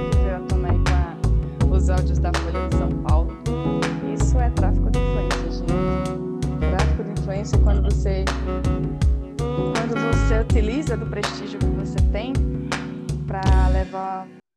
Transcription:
Already playing: C#3 E3 A3 B3 C#4 F#4
0.12 kick, closed hi-hat, high conga
0.50 kick, closed hi-hat, high conga
0.69 F#1, high conga
0.87 C#2, clap, closed hi-hat, high conga
1.24 A1, closed hi-hat, high conga
1.43 high conga
1.60 C#2 E3 G#3 B3 C#4 E4 G#4, kick, closed hi-hat, high conga
1.98 closed hi-hat, high conga
2.17 high conga
2.35 clap, closed hi-hat, high conga
2.54 F#3
2.72 E3 F#3 G#3 B3 C#4 G#4, kick, closed hi-hat, high conga
2.91 G#1, high conga
3.09 kick, closed hi-hat, high conga
3.46 B3, closed hi-hat, high conga
3.65 E3 G#3 B3 C#4 G#4, high conga
3.83 clap, closed hi-hat, high conga
4.01 E3 G#3 B3 C#4 G#4
4.20 B1, closed hi-hat, high conga
4.39 high conga
4.56 F#1 E3 F#3 B3 C#4 F#4, closed hi-hat, high conga
4.94 B3, closed hi-hat, high conga
5.13 high conga
5.31 clap, closed hi-hat, high conga
5.67 E3 F#3 B3 C#4 F#4, closed hi-hat, high conga
5.87 C#2, high conga
6.06 closed hi-hat, high conga
6.43 closed hi-hat, high conga
6.61 C#2 D#3, high conga
6.79 C#2 D#3, clap, closed hi-hat, high conga
7.17 closed hi-hat, high conga
7.36 high conga
7.52 B1 D#3 G#3 B3 C#4 F#4 G#4, kick, closed hi-hat, high conga
7.91 closed hi-hat, high conga
8.10 high conga
8.28 clap, closed hi-hat, high conga
8.47 F#3
8.64 D#3 F#3 G#3 B3 C#4 F#4, kick, closed hi-hat, high conga
8.84 F#1, high conga
9.02 kick, closed hi-hat, high conga
9.39 B3, closed hi-hat, high conga
9.57 D#3 G#3 B3 C#4 F#4, high conga
9.76 clap, closed hi-hat, high conga
9.94 D#3 G#3 B3 C#4 F#4
10.13 G#1, closed hi-hat, high conga
10.32 high conga
10.48 A2 E3 F#3 A3 B3 C#4 F#4 B4, kick, closed hi-hat, high conga
10.87 closed hi-hat, high conga
11.06 high conga
11.24 clap, closed hi-hat, high conga
11.60 E3 A3 B3 C#4 F#4, kick, closed hi-hat, high conga
11.80 high conga
11.98 kick, closed hi-hat, high conga
12.35 kick, closed hi-hat, high conga
12.54 high conga
12.72 clap, closed hi-hat, high conga
13.09 closed hi-hat, high conga
13.28 high conga
13.44 B1 D#3 G#3 B3 C#4, kick, crash
13.48 F#4

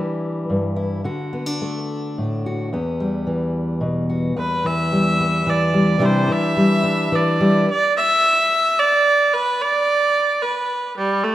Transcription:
Already playing: E3 G3 D4 E4
0.50 G2
0.76 E4
1.04 D3 F#4
1.33 B3
1.46 D4
1.61 A3
2.18 A2
2.46 F#4
2.73 E2 B3
3.00 G3
3.27 E3
3.81 B2
4.09 F#4
4.36 E2 B4
4.64 E3 E5
4.92 G3
5.21 B3
5.46 E3 D5
5.74 G3
5.99 C3 E3 G3 D4 E4
6.05 C5
6.28 E3
6.32 E5
6.57 G3
6.83 D4
7.12 E3 D5
7.40 G3
7.70 D5
7.97 E5
8.79 D5
9.33 B4
9.62 D5
10.42 B4
10.97 G3
11.24 A3

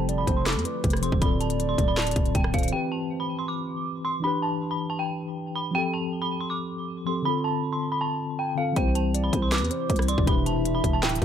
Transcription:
Already playing: F1 F3 A3 C4 G4 A4 A5
0.09 D5, closed hi-hat
0.18 B5
0.27 F1 C5, kick, closed hi-hat
0.37 C6
0.46 A4 D6, cross-stick, snare, clap, closed hi-hat
0.53 F2, closed hi-hat
0.59 closed hi-hat
0.65 B4, closed hi-hat
0.84 F1, kick, closed hi-hat
0.90 cross-stick, closed hi-hat
0.97 closed hi-hat
1.01 F3 C4 G4 A4 C5 C6, closed hi-hat
1.12 D1, kick
1.19 D3 C4 F4 D5 B5, kick, closed hi-hat
1.23 F4 A4
1.41 A5, closed hi-hat
1.50 closed hi-hat
1.60 closed hi-hat
1.69 C6
1.78 D1, kick, closed hi-hat
1.88 B5
1.97 A5, cross-stick, snare, clap, closed hi-hat
2.02 closed hi-hat
2.07 closed hi-hat
2.11 closed hi-hat
2.16 D1, kick, closed hi-hat
2.26 closed hi-hat
2.35 D1 G5, kick, closed hi-hat
2.44 cross-stick
2.52 D1 D3 C4 F4 A4 C5 F5, kick, closed hi-hat, open hi-hat
2.59 closed hi-hat
2.63 closed hi-hat
2.68 E3 C4, closed hi-hat
2.73 G4 B4 G5
2.92 A5
3.20 B5
3.39 C6
3.48 D6
4.05 C6
4.20 E3 D4 B5
4.25 G4 B4
4.42 A5
4.71 B5
4.90 A5
4.99 G5
5.56 B5
5.71 F3 C4 G5
5.76 G4 A4
5.94 A5
6.22 B5
6.41 C6
6.50 D6
7.05 F3 C4 G4 A4 C6
7.22 D3 C4 B5
7.27 F4 A4
7.44 A5
7.73 C6
7.92 B5
8.01 A5
8.39 G5
8.56 D3 C4 F4 A4 F5
8.73 C2 C3 E3 C4 E4 C5 G5, kick, closed hi-hat
8.77 G4 C5
8.95 A5, closed hi-hat
9.14 D5, closed hi-hat
9.24 B5
9.33 C2 C5, kick, closed hi-hat
9.42 C6
9.52 B4 D6, cross-stick, snare, clap, closed hi-hat
9.58 E2, closed hi-hat
9.64 closed hi-hat
9.71 C5, closed hi-hat
9.90 C2, kick, closed hi-hat
9.96 cross-stick, closed hi-hat
10.02 closed hi-hat
10.08 D5 C6, closed hi-hat
10.18 E1, kick
10.24 D3 E3 G3 D4 E5 B5, kick, closed hi-hat
10.28 G4 B4
10.46 A5, closed hi-hat
10.65 closed hi-hat
10.75 B5
10.84 E1, kick, closed hi-hat
10.93 A5
11.03 D1 G5, cross-stick, snare, clap, closed hi-hat
11.09 closed hi-hat
11.15 closed hi-hat

